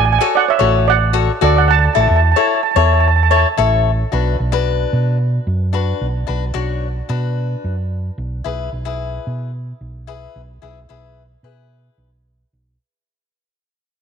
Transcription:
0.00 0.17 A1 loud
0.05 0.11 G#5 medium
0.13 0.18 G#5 medium
0.19 0.45 F#4 medium
0.19 0.45 A4 medium
0.19 0.45 C#5 medium
0.19 0.26 G#5 medium
0.35 0.48 D5 medium
0.35 0.49 F#5 loud
0.48 0.85 C#5 medium
0.48 0.90 E5 loud
0.59 1.28 A1 loud
0.59 0.93 F#4 medium
0.59 0.93 A4 medium
0.59 0.93 C#5 medium
0.88 1.38 D5 medium
0.88 1.44 F#5 loud
1.13 1.31 F#4 medium
1.13 1.31 A4 medium
1.13 1.31 C#5 medium
1.41 1.87 D2 loud
1.41 1.74 F#4 medium
1.41 1.74 A4 medium
1.41 1.55 A4 medium
1.41 1.74 D5 medium
1.41 1.55 D5 medium
1.56 1.68 D5 medium
1.56 1.67 F#5 medium
1.68 1.75 F#5 medium
1.68 1.77 A5 loud
1.79 1.84 A5 medium
1.85 1.91 A5 medium
1.93 2.08 A1 loud
1.93 2.20 E4 medium
1.93 2.20 A4 medium
1.93 2.20 C#5 medium
1.93 1.99 A5 medium
2.01 2.07 A5 medium
2.08 2.32 E2 medium
2.08 2.14 A5 medium
2.16 2.22 A5 medium
2.24 2.30 A5 soft
2.32 2.37 A5 medium
2.36 2.60 E4 medium
2.36 2.61 A4 medium
2.36 2.60 C#5 medium
2.40 2.45 A5 medium
2.48 2.52 A5 medium
2.55 2.60 A5 medium
2.63 2.68 A5 medium
2.71 2.76 A5 medium
2.76 3.43 E2 medium
2.76 3.09 E4 medium
2.76 3.09 A4 medium
2.76 3.09 C#5 medium
2.76 2.83 A5 medium
2.86 2.91 A5 medium
2.93 2.98 A5 medium
3.00 3.05 A5 medium
3.08 3.13 A5 medium
3.16 3.21 A5 medium
3.23 3.28 A5 medium
3.30 3.47 E4 medium
3.30 3.47 A4 medium
3.30 3.47 C#5 medium
3.30 3.35 A5 medium
3.36 3.42 A5 medium
3.57 4.03 A1 loud
3.57 3.90 E4 medium
3.57 3.90 A4 medium
3.57 3.90 C#5 medium
4.12 4.35 B1 loud
4.12 4.36 D4 medium
4.12 4.36 F#4 medium
4.12 4.36 B4 medium
4.40 4.84 B1 medium
4.52 5.17 D4 medium
4.52 5.17 F#4 medium
4.52 5.17 B4 medium
4.93 5.38 B2 medium
5.47 5.92 F#2 medium
5.73 6.06 D4 medium
5.73 6.06 F#4 medium
5.73 6.06 B4 medium
6.01 6.24 B1 medium
6.27 6.51 B1 medium
6.27 6.44 D4 medium
6.27 6.44 F#4 medium
6.27 6.44 B4 medium
6.54 7.00 B1 medium
6.54 6.87 D4 medium
6.54 6.87 F#4 medium
6.54 6.87 C#5 medium
7.09 7.54 B2 medium
7.09 7.75 D4 medium
7.09 7.75 F#4 medium
7.09 7.75 B4 medium
7.64 8.09 F#2 medium
8.18 8.40 B1 medium
8.44 8.68 B1 medium
8.44 8.69 E4 medium
8.44 8.69 G#4 medium
8.44 8.69 B4 medium
8.72 9.17 B1 medium
8.85 9.50 E4 medium
8.85 9.51 G#4 medium
8.85 9.50 B4 medium
9.27 9.72 B2 medium
9.81 10.26 B1 medium
10.07 10.40 E4 medium
10.07 10.40 G#4 medium
10.07 10.41 B4 medium
10.36 10.58 B1 medium
10.62 10.85 B1 medium
10.62 10.79 E4 medium
10.62 10.79 G#4 medium
10.62 10.79 B4 medium
10.89 11.35 B1 medium
10.89 11.22 E4 medium
10.89 11.22 G#4 soft
10.89 11.22 B4 medium
11.43 11.88 B2 medium
11.43 12.09 E4 medium
11.43 12.09 G#4 medium
11.43 12.09 B4 medium
11.98 12.43 B1 medium
12.53 12.75 B1 medium

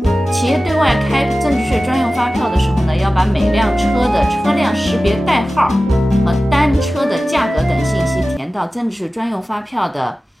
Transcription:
0.02 0.84 F#2 loud
0.02 0.86 F#3 medium
0.02 0.43 D#4 medium
0.02 1.67 G#4 soft
0.02 0.43 G#4 medium
0.02 0.23 A#4 medium
0.02 1.68 A#4 soft
0.02 0.25 A#5 loud
0.02 kick medium
0.02 snare soft
0.06 0.44 A#4 medium
0.06 1.69 D#5 soft
0.06 1.70 G#5 medium
0.24 0.47 G#4 medium
0.24 0.49 G#5 loud
0.24 snare soft
0.45 1.06 D#4 medium
0.45 0.67 F#4 medium
0.45 1.06 G#4 medium
0.45 1.06 A#4 medium
0.45 0.70 F#5 medium
0.45 cross-stick medium
0.45 snare soft
0.66 1.08 D#4 medium
0.66 1.10 D#5 loud
0.66 kick soft
0.66 snare soft
0.88 1.72 C#2 loud
0.88 1.70 C#3 medium
0.88 kick medium
0.88 snare soft
1.08 1.47 D#4 medium
1.08 1.52 F4 medium
1.08 1.47 G#4 medium
1.08 1.48 A#4 medium
1.08 1.54 F5 medium
1.08 snare soft
1.30 cross-stick medium
1.30 snare soft
1.50 2.31 A3 medium
1.50 2.31 D#4 medium
1.50 1.94 F#4 medium
1.50 1.97 F#5 loud
1.50 kick soft
1.50 snare soft
1.71 2.51 F2 loud
1.71 2.53 F3 medium
1.71 3.35 A4 soft
1.71 3.36 D#5 soft
1.71 kick medium
1.71 cross-stick medium
1.71 snare soft
1.75 3.37 F#5 medium
1.92 2.15 F4 medium
1.92 2.17 F5 loud
1.92 snare soft
2.13 2.35 F#4 medium
2.13 2.38 F#5 medium
2.13 snare soft
2.34 2.73 A3 medium
2.34 2.73 D#4 medium
2.34 2.73 F#4 medium
2.34 2.76 A4 medium
2.34 2.77 A5 medium
2.34 kick soft
2.34 cross-stick medium
2.34 snare soft
2.55 3.39 C2 loud
2.55 3.37 C3 medium
2.55 kick medium
2.55 snare soft
2.76 3.36 A3 medium
2.76 3.36 D#4 medium
2.76 3.36 F#4 medium
2.76 snare soft
2.98 snare soft
3.18 kick soft
3.18 cross-stick medium
3.18 snare soft
3.36 4.19 A#1 loud
3.36 4.21 A#2 medium
3.36 3.77 G#3 medium
3.36 5.02 C#4 medium
3.36 3.78 C#4 medium
3.36 3.63 D#4 medium
3.36 3.78 D#4 medium
3.36 5.02 G#4 soft
3.36 5.04 C5 soft
3.36 kick medium
3.36 snare soft
3.42 5.04 D#5 medium
3.42 3.65 D#5 medium
3.60 4.04 F4 medium
3.60 4.06 F5 loud
3.60 snare soft
3.80 4.40 G#3 medium
3.80 4.40 C#4 medium
3.80 4.41 D#4 medium
3.80 cross-stick medium
3.80 snare soft
4.02 4.46 G#4 loud
4.02 4.47 G#5 loud
4.02 kick soft
4.02 snare soft
4.22 5.06 F2 medium
4.22 5.04 F3 medium
4.22 kick medium
4.22 snare soft
4.43 4.82 G#3 medium
4.43 4.82 C#4 medium
4.43 4.83 D#4 medium
4.43 4.67 F4 medium
4.43 4.68 F5 medium
4.43 snare soft
4.64 4.87 D#4 medium
4.64 4.89 D#5 medium
4.64 cross-stick medium
4.64 snare soft
4.85 5.65 F#3 medium
4.85 5.66 C4 medium
4.85 5.27 D4 medium
4.85 5.66 E4 medium
4.85 5.28 D5 medium
4.85 kick soft
4.85 snare soft
5.03 5.86 D2 loud
5.03 5.88 D3 medium
5.03 5.86 D4 medium
5.03 5.88 F#4 soft
5.03 kick medium
5.03 cross-stick medium
5.03 snare soft
5.07 5.89 C5 soft
5.07 5.90 E5 medium
5.27 snare soft
5.48 snare soft
5.68 6.08 G3 medium
5.68 6.08 A#3 medium
5.68 6.08 E4 medium
5.68 5.88 B5 medium
5.68 kick soft
5.68 cross-stick medium
5.68 snare soft
5.87 6.70 C2 loud
5.87 6.71 C3 medium
5.87 6.70 C4 medium
5.87 6.71 G4 medium
5.87 6.72 A#4 medium
5.87 6.09 A#5 medium
5.87 kick medium
5.87 snare soft
5.93 6.31 E5 medium
6.10 6.70 G3 medium
6.10 6.70 A#3 medium
6.10 6.71 E4 medium
6.10 6.30 G5 medium
6.10 snare soft
6.32 6.71 E5 medium
6.32 snare soft
6.52 kick soft
6.52 cross-stick medium
6.52 snare soft
6.71 6.93 F2 medium
6.71 7.55 F3 medium
6.71 8.37 C4 soft
6.71 7.33 C4 medium
6.71 8.37 D4 soft
6.71 7.33 D4 medium
6.71 7.33 A4 medium
6.71 8.37 A4 soft
6.71 kick medium
6.71 snare soft
6.75 6.81 C4 medium
6.75 6.84 C5 medium
6.75 8.37 D5 medium
6.94 7.40 D4 medium
6.94 snare soft
6.98 7.41 D5 medium
7.16 cross-stick medium
7.16 snare soft
7.36 7.75 C4 medium
7.36 7.75 D4 medium
7.36 7.58 E4 medium
7.36 7.75 A4 medium
7.36 7.59 E5 medium
7.36 kick soft
7.36 snare soft
7.57 8.37 C2 medium
7.57 8.37 C3 medium
7.57 7.80 F4 medium
7.57 kick medium
7.57 snare soft
7.61 7.83 F5 loud
7.78 8.37 C4 medium
7.78 8.37 D4 medium
7.78 8.22 E4 medium
7.78 8.37 A4 medium
7.78 8.25 E5 loud
7.78 snare soft
7.99 cross-stick medium
7.99 snare soft
8.20 8.37 D4 medium
8.20 8.37 D5 medium
8.20 kick soft
8.20 snare soft

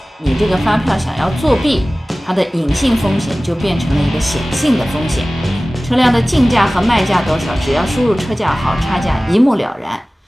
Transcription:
0.26 0.55 E1 loud
0.26 0.55 E2 medium
0.26 0.56 B2 loud
0.26 0.56 E3 loud
0.26 kick loud
0.26 crash loud
0.55 0.71 G1 medium
0.55 0.70 G2 medium
0.55 0.71 D3 loud
0.55 crash medium
0.72 1.01 E1 medium
0.72 0.96 E2 medium
0.72 0.96 B2 medium
0.86 snare loud
0.86 crash medium
1.17 1.32 E1 medium
1.17 1.31 E2 medium
1.17 1.30 B2 medium
1.17 crash medium
1.32 1.47 E1 medium
1.32 1.48 E2 medium
1.32 1.47 B2 medium
1.47 1.62 E2 loud
1.47 1.62 E3 medium
1.47 1.62 B3 loud
1.47 kick medium
1.47 crash medium
1.63 1.93 E1 medium
1.63 1.87 E2 medium
1.63 1.88 B2 medium
1.78 kick medium
1.78 crash medium
2.09 snare loud
2.09 crash medium
2.39 crash medium
2.68 2.97 E1 loud
2.68 2.99 E2 loud
2.68 3.00 B2 loud
2.68 3.00 E3 loud
2.68 kick loud
2.68 crash medium
2.99 3.15 G1 loud
2.99 3.14 G2 loud
2.99 3.15 D3 loud
2.99 crash medium
3.15 3.44 E1 medium
3.15 3.40 E2 medium
3.15 3.40 B2 medium
3.29 snare loud
3.29 crash medium
3.60 3.75 E1 medium
3.60 3.75 E2 medium
3.60 3.75 B2 medium
3.60 crash medium
3.76 3.90 E1 medium
3.76 3.90 E2 medium
3.76 3.91 B2 medium
3.90 4.05 G1 loud
3.90 4.05 G2 medium
3.90 4.06 D3 loud
3.90 kick medium
3.90 crash medium
4.06 4.21 A1 loud
4.06 4.21 A2 medium
4.06 4.21 E3 loud
4.21 4.50 E1 medium
4.21 4.51 E2 medium
4.21 4.50 B2 medium
4.21 4.51 E3 medium
4.21 kick medium
4.21 crash medium
4.50 4.81 C2 loud
4.50 4.81 C3 loud
4.50 4.81 G3 loud
4.50 4.82 C4 loud
4.50 snare loud
4.50 crash medium
4.81 4.97 F#1 medium
4.81 4.96 F#2 loud
4.81 4.97 C#3 loud
4.81 crash medium
4.97 5.11 E1 medium
4.97 5.11 E2 loud
4.97 5.12 B2 loud
5.12 5.41 E1 loud
5.12 5.42 E2 loud
5.12 5.43 B2 loud
5.12 5.43 E3 loud
5.12 kick loud
5.12 snare medium
5.42 5.57 G1 medium
5.42 5.57 G2 loud
5.42 5.58 D3 loud
5.42 snare medium
5.58 5.87 E1 medium
5.58 5.83 E2 medium
5.58 5.83 B2 medium
5.74 snare medium
6.03 6.18 E1 medium
6.03 6.17 E2 medium
6.03 6.18 B2 medium
6.03 snare medium
6.18 6.33 E1 medium
6.18 6.33 E2 medium
6.18 6.34 B2 medium
6.33 6.49 G1 loud
6.33 6.48 G2 medium
6.33 6.48 D3 loud
6.33 kick medium
6.33 snare loud
6.48 6.64 A1 loud
6.48 6.63 A2 medium
6.48 6.63 E3 medium
6.48 snare medium
6.62 6.93 E1 medium
6.62 6.93 E2 medium
6.62 6.93 B2 medium
6.62 6.94 E3 loud
6.62 snare medium
6.82 snare medium
6.94 7.24 C2 medium
6.94 7.24 C3 loud
6.94 7.25 G3 medium
6.94 7.25 C4 loud
6.94 snare loud
7.12 snare medium
7.25 7.40 F#1 loud
7.25 7.39 F#2 medium
7.25 7.40 C#3 medium
7.25 snare medium
7.40 7.55 E1 loud
7.40 7.54 E2 medium
7.40 7.55 B2 loud
7.40 snare medium
7.55 7.84 E1 loud
7.55 7.85 E2 medium
7.55 7.86 B2 loud
7.55 7.86 E3 loud
7.55 kick loud
7.55 crash loud
7.55 crash medium
7.86 8.01 G1 medium
7.86 8.01 G2 medium
7.86 8.01 D3 medium
7.86 crash medium
8.01 8.31 E1 medium
8.01 8.26 E2 medium
8.01 8.26 B2 medium
8.17 snare loud
8.17 crash medium
8.47 8.62 E1 medium
8.47 8.62 E2 medium
8.47 8.62 B2 medium
8.47 crash medium
8.51 8.80 B4 medium
8.51 8.80 D5 medium
8.63 8.77 E1 medium
8.63 8.78 E2 medium
8.63 8.78 B2 medium
8.78 8.92 E2 medium
8.78 8.93 E3 medium
8.78 8.94 B3 loud
8.78 9.08 D4 medium
8.78 9.10 B4 medium
8.78 kick medium
8.78 crash medium
8.95 9.23 E1 medium
8.95 9.19 E2 medium
8.95 9.19 B2 medium
9.09 9.35 E4 medium
9.09 9.35 A4 medium
9.09 kick medium
9.09 crash medium

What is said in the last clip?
你这个发票想要作弊，它的隐性风险就变成了一个显性的风险。车辆的进价和卖价多少，只要输入车架号，差价一目了然。